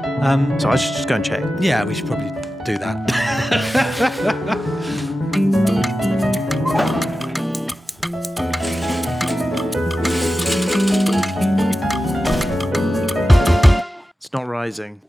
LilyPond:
<<
  \new Staff \with { instrumentName = "Grand piano" } { \time 6/8 \key a \major \tempo 4. = 87 << { e''4 cis''16 d''16 e''8 d''8 cis''16 a'16 | b'4. e''8 d''8 fis''8 | e''16 fis''16 e''16 d''16 cis''16 d''16 e''16 cis''16 d''16 b'16 cis''8 | b'16 a'16 fis'16 gis'16 a'8 r4. |
\key e \major cis''16 e''16 fis''8 e''16 cis''16 dis''8 cis''8 dis''8 | e''2~ e''8 <cis'' e''>8 | <dis'' fis''>8 <cis'' e''>8 <e'' gis''>8 <dis'' fis''>8 e''16 dis''16 <a' cis''>8 | <gis' b'>8 <fis' a'>8 <gis' b'>8 <a' cis''>8 <gis' b'>8 <dis'' fis''>8 |
<e'' gis''>8 <dis'' fis''>8 <fis'' a''>8 <eis'' gis''>8 fis''16 eis''16 <b' dis''>8 | <a' cis''>8 <gis' b'>8 <a' cis''>8 <b' dis''>8 <a' cis''>8 r8 | } \\ { a'4. r4. | e'2. | e'2. | fis'2. |
fis'4. r4. | r2. | r2. | r2. |
r2. | r2. | } >> }
  \new Staff \with { instrumentName = "Grand piano" } { \clef bass \time 6/8 \key a \major cis16 b,16 cis16 d16 e16 fis16 d8 cis8 d8 | e16 fis16 gis16 fis16 e16 d16 cis4. | a,8 b,8 cis8 a,8 b,8 cis8 | d8 fis8 e8 d16 cis16 d16 e16 d16 cis16 |
\key e \major a,8 b,8 cis8 b,16 cis16 dis16 e16 dis16 fis16 | <e b e'>4. r4. | e,8 <gis b e'>8 <gis b e'>8 b,8 <a b dis'>8 <a b dis'>8 | e,8 <gis b e'>8 <gis b e'>8 <gis b e'>8 <gis b e'>8 <gis b e'>8 |
fis,8 <fis a cis'>8 <fis a cis'>8 cis,8 <eis b cis'>8 <eis b cis'>8 | fis,8 <fis a cis'>8 <fis a cis'>8 <fis a cis'>8 <fis a cis'>8 <fis a cis'>8 | }
>>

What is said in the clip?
Um, So I should just go and check. yeah, we should probably do that. It's not rising.